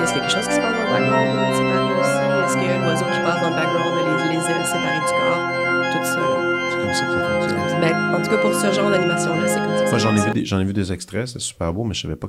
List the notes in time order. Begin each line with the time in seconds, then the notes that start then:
Already playing: B1 B2
0.08 G5
0.21 F5
0.34 G5
0.47 D4 D5
0.60 F5
0.72 D5
0.84 C2 C3 C5
0.99 E5
1.11 A#5
1.24 E5
1.37 A#5
1.50 C4 C5
1.62 E5
1.76 C5
1.88 C#2 C#3 C5
2.01 F5
2.14 G#5
2.28 F5
2.41 C2 C3 C5
2.55 G5
2.68 E5
2.81 G5
2.95 F1 F2 C5
3.07 G#5
3.22 F5
3.35 G#5
3.50 F5
3.63 C4 C5
3.77 G#5
3.90 C5
4.04 C3 F4
4.17 G#5
4.31 F5
4.45 G#5
4.58 F5
4.72 C4 C5
4.85 G#5
5.00 C5
5.13 F1 F2 C5
5.30 F4
5.48 C5
5.52 C4
5.64 F4
5.82 G#5
6.01 F4
6.18 C3 C5
6.36 F4
6.53 C5
6.59 C4
6.70 F4
6.87 G#5
7.05 F4
7.22 G#1 G#2 C5
7.39 F4
7.57 C5
7.61 C4
7.73 F4
7.92 F5
8.09 F4
8.26 G#1 G#2 C5
8.40 C4
8.45 F4
8.62 C5
8.67 C4
8.80 F4
8.98 F5
9.15 F4
9.32 G#1 G#2 C5
9.49 G#4
9.67 C5
9.72 C4
9.85 G#4
10.01 D#5
10.19 G#4